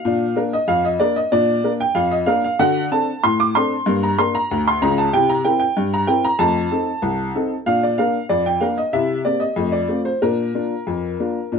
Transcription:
0.00 0.37 F5 medium
0.05 0.32 A#2 medium
0.05 0.24 D4 medium
0.36 0.54 A#3 soft
0.36 0.54 D4 soft
0.36 0.54 A#4 soft
0.53 0.69 D#5 medium
0.68 0.95 F2 medium
0.68 0.84 F5 medium
0.85 1.01 D#5 medium
1.00 1.18 A#3 soft
1.00 1.18 D4 soft
1.00 1.18 A#4 medium
1.00 1.16 D5 medium
1.16 1.32 D#5 medium
1.32 1.59 A#2 medium
1.32 1.51 D4 medium
1.32 1.70 D5 loud
1.64 1.81 A#3 soft
1.64 1.82 D4 soft
1.64 1.82 A#4 soft
1.80 1.96 G5 medium
1.95 2.23 F2 medium
1.95 2.11 F5 medium
2.11 2.28 D#5 medium
2.26 2.45 A#3 medium
2.26 2.45 D4 medium
2.26 2.45 A#4 medium
2.26 2.43 F5 medium
2.44 2.60 F5 medium
2.59 2.86 D3 medium
2.59 2.79 F#4 medium
2.59 2.85 F#5 loud
2.91 3.09 C4 soft
2.91 3.09 D4 soft
2.91 3.10 A4 soft
2.91 3.22 A5 medium
3.24 3.50 A2 medium
3.24 3.39 C6 loud
3.40 3.55 D6 medium
3.55 3.73 C4 soft
3.55 3.73 D4 soft
3.55 3.73 A4 soft
3.55 3.93 C6 medium
3.86 4.13 G2 medium
3.86 4.05 A#3 medium
4.03 4.19 A#5 medium
4.18 4.36 A#3 soft
4.18 4.36 D4 soft
4.18 4.36 A#4 soft
4.18 4.34 C6 medium
4.35 4.60 A#5 medium
4.51 4.77 D2 medium
4.68 4.82 C6 medium
4.82 5.07 C#2 medium
4.82 5.07 C#3 medium
4.82 4.98 A#5 medium
4.98 5.14 A5 medium
5.13 5.40 C3 medium
5.13 5.32 E4 soft
5.13 5.29 G5 loud
5.29 5.45 A#5 medium
5.45 5.62 C4 soft
5.45 5.62 E4 soft
5.45 5.63 A#4 soft
5.45 5.58 G5 medium
5.59 5.85 G5 medium
5.77 6.04 G2 medium
5.94 6.09 A#5 medium
6.07 6.25 C4 soft
6.07 6.25 E4 soft
6.07 6.26 A#4 soft
6.07 6.24 G5 medium
6.24 6.40 A#5 medium
6.39 6.66 F2 medium
6.39 6.58 A3 medium
6.39 7.28 A5 loud
6.71 6.89 C4 soft
6.71 6.89 D#4 soft
6.71 6.89 A4 soft
7.02 7.30 C2 medium
7.35 7.52 C4 soft
7.35 7.53 D#4 soft
7.35 7.53 A4 soft
7.66 7.94 A#2 medium
7.66 7.85 D4 medium
7.66 7.83 F5 medium
7.83 7.99 D5 medium
7.98 8.16 A#3 soft
7.98 8.16 D4 soft
7.98 8.17 A#4 soft
7.98 8.24 F5 medium
8.29 8.57 F2 medium
8.29 8.46 D5 medium
8.46 8.62 G5 medium
8.61 8.79 A#3 soft
8.61 8.79 D4 soft
8.61 8.79 A#4 soft
8.61 8.78 F5 medium
8.78 8.94 D#5 medium
8.93 9.21 C3 medium
8.93 9.13 E4 soft
8.93 9.19 E5 medium
9.25 9.43 A#3 soft
9.25 9.43 C4 soft
9.25 9.43 G4 soft
9.25 9.42 D5 medium
9.40 9.71 D#5 medium
9.56 9.84 F2 medium
9.56 9.76 A3 soft
9.72 9.99 D5 medium
9.88 10.07 A3 soft
9.88 10.07 C4 soft
9.88 10.07 F4 soft
10.05 10.22 C5 medium
10.22 10.50 A#2 medium
10.22 10.42 D4 soft
10.22 11.59 A#4 medium
10.54 10.72 A#3 soft
10.54 10.73 D4 soft
10.54 10.73 F4 soft
10.87 11.14 F2 medium
11.20 11.37 A#3 soft
11.20 11.37 D4 soft
11.20 11.38 F4 soft
11.52 11.59 A#2 medium
11.52 11.59 D4 soft

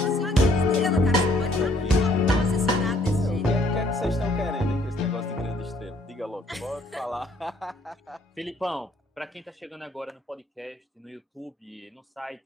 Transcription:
0.00 0.37 C#3 medium
0.00 0.37 F3 medium
0.00 0.38 G#3 medium
0.00 0.38 C4 medium
0.00 0.39 G#4 medium
0.36 0.68 F#1 loud
0.36 1.14 F#2 medium
0.36 1.14 C#3 medium
0.36 1.12 F#3 medium
0.36 1.13 A3 medium
0.36 1.15 D#4 medium
0.36 1.15 F#4 medium
0.36 kick loud
0.36 closed hi-hat medium
0.74 closed hi-hat soft
0.97 2.25 F#1 medium
1.14 1.52 F#3 soft
1.14 1.53 A3 medium
1.14 1.52 D#4 medium
1.14 1.51 F#4 medium
1.14 cross-stick medium
1.14 closed hi-hat medium
1.52 1.90 F#3 soft
1.52 1.91 A3 soft
1.52 1.91 D#4 soft
1.52 1.90 F#4 soft
1.52 closed hi-hat soft
1.89 3.43 F#2 medium
1.89 3.44 C#3 medium
1.89 3.44 F#3 medium
1.89 3.45 A3 medium
1.89 kick medium
1.89 closed hi-hat medium
1.93 3.46 D#4 medium
1.93 3.46 F#4 medium
2.27 2.91 A1 medium
2.27 kick medium
2.27 cross-stick medium
2.27 closed hi-hat soft
2.68 cross-stick medium
2.68 closed hi-hat medium
3.05 3.37 G#1 medium
3.05 closed hi-hat soft
3.44 3.92 A#1 loud
3.44 4.21 A#2 medium
3.44 4.19 F3 medium
3.44 4.21 G#3 medium
3.44 4.22 C#4 medium
3.44 4.23 G#4 medium
4.04 4.49 A#1 medium
4.20 4.59 F3 medium
4.20 4.60 G#3 medium
4.20 4.59 C#4 medium
4.20 4.58 G#4 medium
4.59 5.08 G#1 medium
4.59 4.98 G#3 soft
4.59 4.99 C#4 soft
4.59 4.98 G#4 medium
4.96 6.51 A#2 medium
4.96 6.52 F3 medium
4.96 6.53 G#3 medium
4.96 6.53 C#4 medium
5.01 6.53 G#4 medium
5.38 5.99 A#1 loud
6.52 6.83 G#1 loud
6.52 7.32 G#2 medium
6.52 7.34 C#3 medium
6.52 7.28 F#3 medium
6.52 7.29 C#4 medium
6.52 7.30 D#4 medium
6.52 7.31 G#4 medium
7.12 8.41 G#1 medium
7.29 7.67 F#3 medium
7.29 7.68 C#4 medium
7.29 7.67 D#4 medium
7.29 7.65 G#4 medium
7.67 8.06 F#3 soft
7.67 8.07 C#4 soft
7.67 8.06 D#4 soft
7.67 8.06 G#4 soft
8.04 10.12 G#2 medium
8.04 10.12 F#3 medium
8.04 10.12 C#4 medium
8.09 10.12 D#4 medium
8.09 10.12 G#4 medium
8.45 9.23 C2 medium
9.22 9.53 F#1 medium

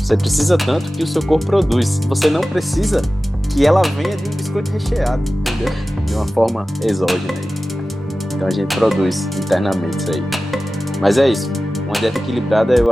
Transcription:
0.00 0.39 G2 medium
0.10 0.31 G2 loud
0.20 0.99 D3 medium
0.20 closed hi-hat medium
0.26 0.39 F1 loud
0.26 closed hi-hat medium
0.33 closed hi-hat medium
0.40 0.59 G2 medium
0.40 1.23 G2 loud
0.40 closed hi-hat medium
0.60 0.79 G2 medium
0.60 clap loud
0.60 closed hi-hat medium
0.80 1.40 G2 medium
0.80 closed hi-hat soft
0.87 closed hi-hat soft
0.94 closed hi-hat medium
1.01 1.81 D3 medium
1.01 closed hi-hat medium
1.08 closed hi-hat medium
1.14 closed hi-hat medium
1.21 1.43 A#1 loud
1.21 2.22 G3 medium
1.21 closed hi-hat medium
1.41 1.60 G2 medium
1.41 1.61 G2 loud
1.41 closed hi-hat medium
1.61 1.71 G1 loud
1.61 2.01 G2 medium
1.61 closed hi-hat soft
1.72 2.30 G2 loud
1.72 closed hi-hat medium
1.82 2.62 D3 medium
1.82 closed hi-hat medium
2.02 2.21 G2 medium
2.02 closed hi-hat medium
2.22 2.41 G2 medium
2.22 clap loud
2.22 closed hi-hat medium
2.43 3.02 G2 medium
2.43 cross-stick loud
2.43 closed hi-hat medium
2.63 3.04 D3 medium
2.63 closed hi-hat medium
2.73 2.95 G1 loud
2.83 3.03 G3 medium
2.83 closed hi-hat medium
2.83 open hi-hat medium
2.88 closed hi-hat medium
2.93 3.03 A#1 medium
2.93 closed hi-hat medium
2.98 closed hi-hat medium
3.03 3.33 G1 loud
3.03 3.22 G2 medium
3.03 closed hi-hat medium
3.24 3.63 G2 medium
3.24 closed hi-hat medium
3.34 3.63 G1 loud
3.44 4.24 D3 medium
3.44 closed hi-hat medium
3.51 closed hi-hat medium
3.57 closed hi-hat medium
3.64 3.83 G2 medium
3.64 4.82 G2 loud
3.64 closed hi-hat medium
3.84 4.04 G2 medium
3.84 clap loud
3.84 closed hi-hat medium
4.05 4.64 G2 medium
4.05 cross-stick medium
4.05 closed hi-hat soft
4.12 closed hi-hat soft
4.18 closed hi-hat medium
4.25 5.05 D3 medium
4.25 closed hi-hat medium
4.32 closed hi-hat medium
4.39 closed hi-hat medium
4.45 5.47 G3 medium
4.45 closed hi-hat medium
4.65 4.85 G2 loud
4.65 closed hi-hat medium
4.86 4.95 G1 loud
4.86 5.25 G2 medium
4.86 closed hi-hat medium
4.96 5.93 F1 loud
4.96 closed hi-hat soft
5.06 5.86 D3 medium
5.06 closed hi-hat medium
5.26 5.46 G2 medium
5.26 closed hi-hat medium
5.47 5.66 G2 medium
5.47 clap loud
5.47 closed hi-hat medium
5.67 6.27 G2 medium
5.67 cross-stick loud
5.67 closed hi-hat medium
5.87 6.28 D3 medium
5.87 closed hi-hat medium
5.97 6.27 D2 loud
6.08 6.28 G3 medium
6.08 open hi-hat medium
6.28 6.47 G2 medium
6.28 12.86 G3 medium
6.28 9.49 D4 medium
6.28 12.86 A#4 medium
6.28 12.73 D5 medium
6.28 closed hi-hat medium
6.48 6.87 G2 medium
6.48 closed hi-hat medium
6.68 7.48 D3 medium
6.68 closed hi-hat medium
6.75 closed hi-hat medium
6.82 closed hi-hat medium
6.89 7.08 G2 medium
6.89 closed hi-hat medium
7.09 7.28 G2 medium
7.09 clap loud
7.09 closed hi-hat medium
7.29 7.89 G2 medium
7.29 cross-stick medium
7.29 closed hi-hat soft
7.36 closed hi-hat medium
7.43 closed hi-hat medium
7.49 8.29 D3 medium
7.49 closed hi-hat medium
7.56 closed hi-hat medium
7.63 closed hi-hat medium
7.70 8.71 G3 medium
7.70 closed hi-hat medium
7.90 8.09 G2 medium
7.90 closed hi-hat medium
8.10 8.50 G2 medium
8.10 closed hi-hat soft
8.20 closed hi-hat medium
8.30 9.11 D3 medium
8.30 closed hi-hat medium
8.51 8.70 G2 medium
8.51 closed hi-hat medium
8.71 8.90 G2 medium
8.71 clap loud
8.71 closed hi-hat medium
8.91 9.51 G2 medium
8.91 cross-stick medium
8.91 closed hi-hat medium
9.12 9.52 D3 medium
9.12 closed hi-hat medium
9.32 9.52 G3 medium
9.32 closed hi-hat medium
9.32 open hi-hat medium
9.37 closed hi-hat medium
9.42 closed hi-hat medium
9.47 closed hi-hat medium
9.52 9.71 G2 medium
9.52 12.86 D4 medium
9.52 closed hi-hat medium
9.72 10.12 G2 medium
9.72 closed hi-hat medium
9.93 10.73 D3 medium
9.93 closed hi-hat medium
9.99 closed hi-hat medium
10.06 closed hi-hat medium
10.13 10.32 G2 medium
10.13 closed hi-hat medium
10.33 10.52 G2 medium
10.33 clap loud
10.33 closed hi-hat medium
10.53 11.13 G2 medium
10.53 cross-stick loud
10.53 closed hi-hat soft
10.60 closed hi-hat soft
10.67 closed hi-hat medium
10.74 11.54 D3 medium
10.74 closed hi-hat medium
10.80 closed hi-hat medium
10.87 closed hi-hat medium
10.94 11.95 G3 medium
10.94 closed hi-hat medium
11.14 11.33 G2 loud
11.14 closed hi-hat medium
11.35 11.74 G2 medium
11.35 closed hi-hat medium
11.45 closed hi-hat soft
11.55 12.35 D3 medium
11.55 closed hi-hat medium
11.75 11.94 G2 medium
11.75 closed hi-hat medium
11.95 12.15 G2 medium
11.95 clap loud
11.95 closed hi-hat medium
12.16 12.76 G2 medium
12.16 cross-stick medium
12.16 closed hi-hat medium
12.36 12.76 D3 medium
12.56 12.77 G3 medium
12.76 12.86 G1 loud
12.76 12.86 G2 medium
12.76 closed hi-hat medium

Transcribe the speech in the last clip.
Você precisa tanto que o seu corpo produz. Você não precisa que ela venha de um biscoito recheado, entendeu? De uma forma exógena aí. Então a gente produz internamente isso aí. Mas é isso. Uma dieta equilibrada eu